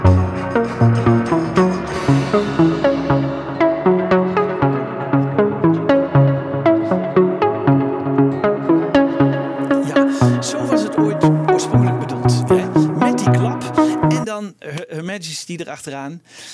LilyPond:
\new Staff \with { instrumentName = "Synth arpeggio sound" } { \clef bass \time 4/4 \key cis \dorian \tempo 4 = 118 fis,8 r8 ais8 ais,8 ais,8 e8 fis8 r8 | cis8 gis8 e8 cis'8 cis8 r8 e'8 fis8 | fis8 gis'8 cis8 r8 cis8 gis8 e8 cis'8 | cis8 r8 e'8 fis8 fis8 gis'8 cis8 r8 |
cis8 gis8 e8 cis'8 cis8 r8 cis'8 cis'8 | b,8 r8 dis'8 dis8 dis8 fis'8 b,8 r8 | b,8 fis8 dis8 b8 b,8 r8 dis'8 dis8 | }